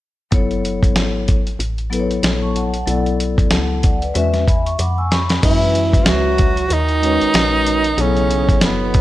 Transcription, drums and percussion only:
0.32 kick, closed hi-hat
0.51 closed hi-hat
0.65 closed hi-hat
0.83 kick, closed hi-hat
0.96 snare, closed hi-hat
1.28 kick, closed hi-hat
1.47 closed hi-hat
1.60 closed hi-hat
1.78 closed hi-hat
1.93 closed hi-hat
2.11 closed hi-hat
2.23 snare, closed hi-hat
2.56 closed hi-hat
2.74 closed hi-hat
2.87 closed hi-hat
3.06 closed hi-hat
3.20 closed hi-hat
3.38 kick, closed hi-hat
3.51 snare, closed hi-hat
3.83 kick, closed hi-hat
4.02 closed hi-hat
4.15 closed hi-hat
4.34 snare, closed hi-hat
4.48 kick, closed hi-hat
4.66 closed hi-hat
4.79 closed hi-hat
5.12 snare, closed hi-hat
5.29 snare, closed hi-hat
5.43 kick, closed hi-hat, crash
5.62 closed hi-hat
5.75 closed hi-hat
5.93 kick, closed hi-hat
6.06 snare, closed hi-hat
6.38 kick, closed hi-hat
6.57 closed hi-hat
6.70 closed hi-hat
6.89 closed hi-hat
7.03 closed hi-hat
7.21 closed hi-hat
7.34 snare, closed hi-hat
7.66 closed hi-hat
7.84 closed hi-hat
7.98 closed hi-hat
8.17 closed hi-hat
8.31 closed hi-hat
8.49 kick, closed hi-hat
8.61 snare, closed hi-hat
8.94 kick, closed hi-hat

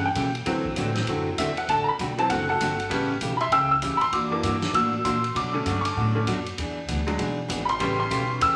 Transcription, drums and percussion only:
0.15 kick, hi-hat pedal, ride
0.35 ride
0.46 kick, ride
0.65 kick
0.76 kick, hi-hat pedal, ride
0.95 snare, ride
1.07 kick, ride
1.38 kick, hi-hat pedal, ride
1.57 ride
1.68 kick, ride
1.99 kick, hi-hat pedal, ride
2.18 ride
2.30 kick, ride
2.60 kick, hi-hat pedal, ride
2.80 ride
2.91 kick, ride
3.21 kick, hi-hat pedal, ride
3.40 ride
3.52 kick, ride
3.82 kick, hi-hat pedal, ride
4.01 ride
4.12 kick, ride
4.43 kick, hi-hat pedal, ride
4.62 snare, ride
4.74 kick, ride
5.04 kick, hi-hat pedal, ride
5.24 ride
5.35 kick, ride
5.66 kick, hi-hat pedal, ride
5.85 ride
5.96 kick
6.27 kick, hi-hat pedal, ride
6.46 ride
6.58 kick, ride
6.88 kick, hi-hat pedal, ride
7.07 ride
7.19 kick, ride
7.49 kick, hi-hat pedal, ride
7.69 ride
7.80 kick, ride
8.10 kick, hi-hat pedal, ride
8.41 kick, ride

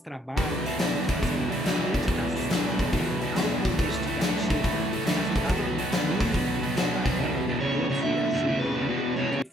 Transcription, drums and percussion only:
0.37 kick, open hi-hat
0.66 open hi-hat
0.79 snare, open hi-hat
1.09 kick, open hi-hat
1.23 kick, open hi-hat
1.52 open hi-hat
1.66 snare, open hi-hat
1.94 kick, open hi-hat
2.08 kick, open hi-hat
2.37 open hi-hat
2.50 snare, open hi-hat
2.79 kick, open hi-hat
2.93 kick, open hi-hat
3.22 open hi-hat
3.36 snare, open hi-hat
3.65 kick, open hi-hat
3.79 kick, open hi-hat
4.07 open hi-hat
4.21 snare, open hi-hat
4.50 kick, open hi-hat
4.64 kick, open hi-hat
4.93 open hi-hat
5.07 snare, open hi-hat
5.36 kick, open hi-hat
5.44 snare
5.50 kick, open hi-hat
5.78 open hi-hat
5.92 snare, open hi-hat
6.21 kick, open hi-hat
6.34 kick, open hi-hat
6.63 open hi-hat
6.77 snare, open hi-hat
7.06 kick, open hi-hat

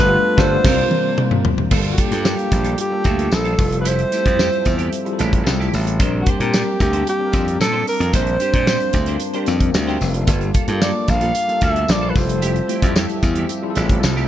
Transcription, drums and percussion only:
0.38 kick, snare
0.65 kick, snare, crash
0.91 high tom
1.18 mid tom
1.31 mid tom
1.45 floor tom
1.58 floor tom
1.71 kick, crash, tambourine
1.84 closed hi-hat
1.98 kick, closed hi-hat
2.12 snare, closed hi-hat
2.25 snare, tambourine
2.39 closed hi-hat
2.51 kick, closed hi-hat, tambourine
2.64 closed hi-hat
2.78 closed hi-hat
3.04 kick, closed hi-hat, tambourine
3.19 closed hi-hat
3.32 snare, tambourine
3.45 closed hi-hat
3.59 kick, snare, open hi-hat, tambourine
3.72 closed hi-hat
3.85 closed hi-hat, tambourine
3.99 closed hi-hat
4.12 closed hi-hat, tambourine
4.26 kick, snare, closed hi-hat
4.39 snare, tambourine
4.53 closed hi-hat
4.65 kick, closed hi-hat, tambourine
4.79 closed hi-hat
4.93 closed hi-hat
5.06 closed hi-hat
5.19 closed hi-hat, tambourine
5.33 kick, closed hi-hat
5.46 snare, tambourine
5.61 snare
5.73 open hi-hat, tambourine
5.87 closed hi-hat
6.00 kick, closed hi-hat, tambourine
6.26 kick, closed hi-hat
6.40 closed hi-hat
6.54 snare, tambourine
6.80 kick, closed hi-hat, tambourine
6.93 closed hi-hat
7.07 closed hi-hat, tambourine
7.33 kick, closed hi-hat, tambourine
7.48 closed hi-hat
7.61 snare, tambourine
7.87 open hi-hat, tambourine
8.01 closed hi-hat
8.13 kick, closed hi-hat, tambourine
8.27 closed hi-hat
8.40 closed hi-hat, tambourine
8.54 kick, closed hi-hat
8.67 snare, tambourine
8.80 closed hi-hat
8.93 kick, closed hi-hat, tambourine
9.06 closed hi-hat
9.20 closed hi-hat
9.34 closed hi-hat
9.46 closed hi-hat, tambourine
9.60 kick, closed hi-hat
9.74 snare, tambourine
9.88 snare
10.01 snare, open hi-hat, tambourine
10.14 closed hi-hat
10.27 kick, closed hi-hat, tambourine
10.41 closed hi-hat
10.54 kick, closed hi-hat, tambourine
10.68 closed hi-hat
10.82 snare, tambourine
11.08 kick, closed hi-hat, tambourine
11.21 closed hi-hat
11.35 closed hi-hat, tambourine
11.49 closed hi-hat
11.61 kick, closed hi-hat, tambourine
11.76 closed hi-hat
11.88 snare, tambourine
12.16 kick, snare, open hi-hat, tambourine
12.29 closed hi-hat
12.42 closed hi-hat, tambourine
12.56 closed hi-hat
12.69 closed hi-hat
12.82 kick, snare, closed hi-hat
12.96 snare, tambourine
13.09 closed hi-hat
13.23 kick, closed hi-hat, tambourine
13.35 closed hi-hat
13.49 closed hi-hat, tambourine
13.75 closed hi-hat, tambourine
13.89 kick, closed hi-hat
14.03 snare, tambourine
14.17 snare

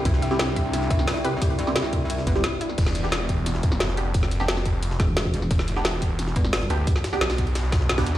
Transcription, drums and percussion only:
0.05 kick, closed hi-hat, ride
0.14 snare
0.22 closed hi-hat, ride
0.31 snare
0.39 snare, closed hi-hat, ride
0.56 kick, closed hi-hat, ride
0.73 snare, closed hi-hat, ride
0.82 snare
0.90 kick, closed hi-hat, ride
0.99 snare
1.07 snare, closed hi-hat, open hi-hat
1.16 snare
1.25 closed hi-hat, ride
1.42 kick, closed hi-hat, ride
1.59 closed hi-hat, ride
1.67 snare
1.76 snare, closed hi-hat, ride
1.84 snare
1.93 kick, closed hi-hat, ride
2.10 closed hi-hat, ride
2.18 snare
2.27 kick, closed hi-hat, ride
2.36 snare
2.44 snare, closed hi-hat, ride
2.61 closed hi-hat
2.69 snare
2.78 kick, closed hi-hat, crash, ride
2.86 snare
2.95 closed hi-hat, ride
3.04 snare
3.12 snare, closed hi-hat, ride
3.29 kick, closed hi-hat, ride
3.46 snare, closed hi-hat, ride
3.55 snare
3.63 kick, closed hi-hat, ride
3.72 snare
3.80 snare, closed hi-hat, open hi-hat
3.89 snare
3.97 closed hi-hat, ride
4.14 kick, closed hi-hat, ride
4.23 snare
4.31 closed hi-hat, ride
4.40 snare
4.48 snare, closed hi-hat, ride
4.57 snare
4.65 kick, closed hi-hat, ride
4.83 closed hi-hat, ride
4.91 snare
5.00 kick, snare, closed hi-hat, ride
5.17 snare, closed hi-hat, ride
5.25 kick
5.34 snare, closed hi-hat, ride
5.42 snare
5.51 kick, closed hi-hat, ride
5.59 snare
5.68 closed hi-hat, ride
5.76 snare
5.85 snare, closed hi-hat, ride
6.02 kick, closed hi-hat, ride
6.19 snare, closed hi-hat, ride
6.28 snare
6.36 kick, closed hi-hat, ride
6.44 snare
6.53 snare, closed hi-hat, open hi-hat
6.62 snare
6.70 closed hi-hat, ride
6.87 kick, closed hi-hat, ride
6.96 snare
7.04 snare, closed hi-hat, ride
7.13 snare
7.21 snare, closed hi-hat, ride
7.30 snare, ride
7.38 kick, snare, closed hi-hat
7.47 ride
7.55 snare, closed hi-hat, ride
7.64 snare
7.72 kick, snare, closed hi-hat, open hi-hat
7.81 snare
7.89 snare, closed hi-hat, ride
7.98 kick, snare, open hi-hat
8.06 snare, closed hi-hat

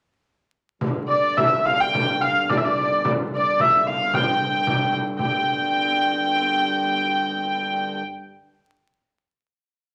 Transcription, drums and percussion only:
0.81 frame drum
1.37 frame drum
1.66 frame drum
1.94 frame drum
2.50 frame drum
2.78 frame drum
3.05 frame drum
3.59 frame drum
3.87 frame drum
4.13 frame drum
4.67 frame drum
4.93 frame drum
5.19 frame drum

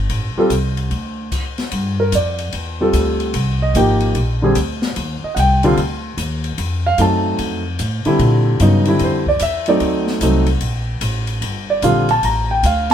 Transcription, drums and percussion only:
0.10 ride
0.50 hi-hat pedal, ride
0.77 ride
0.91 ride
1.32 kick, hi-hat pedal, crash, ride
1.58 snare, ride
1.71 ride
2.12 hi-hat pedal, ride
2.38 ride
2.52 ride
2.93 hi-hat pedal, ride
3.20 ride
3.34 ride
3.75 hi-hat pedal, ride
4.00 ride
4.15 ride
4.55 hi-hat pedal, ride
4.82 snare
4.96 ride
5.37 hi-hat pedal, ride
5.63 ride
5.77 ride
6.18 hi-hat pedal, ride
6.44 ride
6.58 ride
6.98 hi-hat pedal, ride
7.38 ride
7.79 hi-hat pedal, ride
8.05 ride
8.19 ride
8.60 hi-hat pedal, ride
8.85 ride
8.99 ride
9.26 kick
9.39 hi-hat pedal, ride
9.66 ride
9.80 ride
10.07 snare
10.21 hi-hat pedal, ride
10.46 ride
10.61 ride
11.01 hi-hat pedal, ride
11.27 ride
11.42 ride
11.82 hi-hat pedal, ride
12.09 ride
12.23 ride
12.63 hi-hat pedal, ride
12.90 ride

